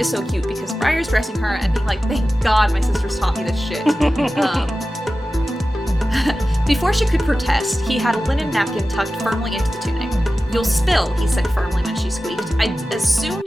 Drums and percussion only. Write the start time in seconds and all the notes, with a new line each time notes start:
0.03 cabasa
0.17 closed hi-hat, cabasa
0.29 kick, closed hi-hat, cabasa
0.43 closed hi-hat
0.55 cabasa
0.70 closed hi-hat, cabasa
0.82 kick, cross-stick, closed hi-hat, cabasa
1.08 cabasa
1.23 closed hi-hat, cabasa
1.35 kick, closed hi-hat, cabasa
1.62 mid tom, cabasa
1.76 cross-stick, closed hi-hat, cabasa
1.88 kick, closed hi-hat, cabasa
2.03 closed hi-hat
2.15 mid tom, cabasa
2.29 closed hi-hat, cabasa
2.41 kick, closed hi-hat, cabasa
2.56 closed hi-hat
2.69 cabasa
2.83 closed hi-hat, cabasa
2.94 kick, cross-stick, closed hi-hat, cabasa
3.22 cabasa
3.36 closed hi-hat, cabasa
3.48 kick, closed hi-hat, cabasa
3.75 cabasa
3.89 cross-stick, closed hi-hat, mid tom, cabasa
4.01 kick, closed hi-hat, cabasa
4.16 closed hi-hat, mid tom
4.28 cabasa
4.42 closed hi-hat, cabasa
4.54 kick, closed hi-hat, cabasa
4.69 closed hi-hat
4.81 cabasa
4.95 closed hi-hat, cabasa
5.07 kick, cross-stick, closed hi-hat, cabasa
5.34 cabasa
5.48 closed hi-hat, cabasa
5.60 kick, closed hi-hat, cabasa
5.87 mid tom, cabasa
6.01 cross-stick, closed hi-hat, cabasa
6.13 kick, closed hi-hat, cabasa
6.28 closed hi-hat
6.40 mid tom, cabasa
6.54 closed hi-hat, cabasa
6.67 kick, closed hi-hat, cabasa
6.81 closed hi-hat
6.93 cabasa
7.07 closed hi-hat, cabasa
7.20 kick, cross-stick, closed hi-hat, cabasa
7.46 cabasa
7.60 closed hi-hat, cabasa
7.73 kick, closed hi-hat, cabasa
7.99 cabasa
8.13 cross-stick, closed hi-hat, mid tom, cabasa
8.26 kick, closed hi-hat, cabasa
8.40 closed hi-hat, mid tom
8.53 cabasa
8.67 closed hi-hat, cabasa
8.79 kick, closed hi-hat, cabasa
8.93 closed hi-hat
9.06 cabasa
9.20 closed hi-hat, cabasa
9.32 kick, cross-stick, closed hi-hat, cabasa
9.59 cabasa
9.73 closed hi-hat, cabasa
9.85 kick, closed hi-hat, cabasa
10.12 mid tom, cabasa
10.26 cross-stick, closed hi-hat, cabasa
10.38 kick, closed hi-hat, cabasa
10.53 closed hi-hat
10.65 mid tom, cabasa
10.79 closed hi-hat, cabasa
10.91 kick, closed hi-hat, cabasa
11.06 closed hi-hat
11.18 cabasa
11.32 closed hi-hat, cabasa
11.44 kick, cross-stick, closed hi-hat, cabasa
11.71 cabasa
11.86 closed hi-hat, cabasa
11.97 kick, closed hi-hat, cabasa
12.24 cabasa
12.38 cross-stick, closed hi-hat, mid tom, cabasa
12.51 kick, closed hi-hat, cabasa
12.65 closed hi-hat, mid tom
12.78 cabasa
12.92 closed hi-hat, cabasa
13.04 kick, closed hi-hat, cabasa
13.19 closed hi-hat
13.31 cabasa